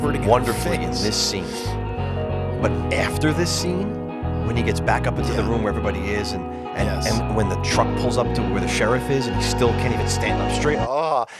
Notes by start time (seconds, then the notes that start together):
0.02 G#1 G#3 B3 D#4 F#4
0.06 F#4 A#4
0.24 B3 F#4 A#4
0.37 G#3 B3 F#4 A#4
0.56 A#1 B3 F#4 A#4
0.69 G#3 B3 F#4 A#4
1.01 G#3 B3 F#4 A#4
1.53 B3 F#4 A#4
1.66 G#1 G#3 B3 F#4 A#4
1.85 B3 F#4 A#4
1.97 F#1 G#3 B3 F#4 A#4 C#5 F#5
2.17 A#4 D#5
2.29 F#1 G#3 B3 F#4 G#4 A#4 C#5
2.49 B3 F#4 A#4 B4
2.59 E1 E3 B3 D#4 F#4
2.63 G#4
2.80 B3 D#4 G#4
2.94 E3 B3 D#4 G#4
3.12 F#1 B3 D#4 G#4
3.26 E3 B3 D#4 G#4
3.58 E3 B3 D#4 G#4
4.09 B3 D#4 G#4
4.22 E1 E3 B3 D#4 G#4
4.41 B3 D#4 G#4
4.54 E1 E3 B3 D#4 G#4
4.86 B1 E3 B3 D#4 G#4
5.15 C#2 C#3 B3 D#4 F#4
5.20 B3 F#4 G#4
5.38 B3 F#4 G#4
5.50 C#3 B3 F#4 G#4
5.68 D#2 B3 F#4 G#4
5.82 C#3 B3 F#4 G#4
6.14 C#3 B3 F#4 G#4
6.65 B3 F#4 G#4
6.77 C#2 C#3 B3 F#4 G#4 E5
6.96 B3 F#4 G#4 F#5
7.10 B1 C#3 B3 F#4 G#4 G#5
7.41 F#1 C#3 B3 F#4 G#4 B5
7.61 B3 F#4 G#4
7.71 G#1 G#3 B3 D#4 F#4 F#5 G#5 A#5
7.75 F#4 A#4
8.25 A#1 B3 F#4 A#4
8.37 G#3 B3 F#4 A#4
8.69 G#3 B3 F#4 A#4
8.88 B3 F#4 A#4
9.21 B3 F#4 A#4
9.33 G#1 G#3 B3 F#4 A#4
9.65 F#1 G#3 B3 F#4 A#4
9.97 F#1 G#3 B3 F#4 A#4
10.25 G#1 G#3 B3 D#4 F#4
10.30 F#4 A#4 C#5
10.79 A#1 B3 F#4 A#4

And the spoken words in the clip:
spurting out of her wonderfully in this scene. But Mhm. after this scene, when he gets back up into the room where everybody is, and and, Yes. and when the truck pulls up to where the sheriff is, and he still can't even stand up straight. Oh,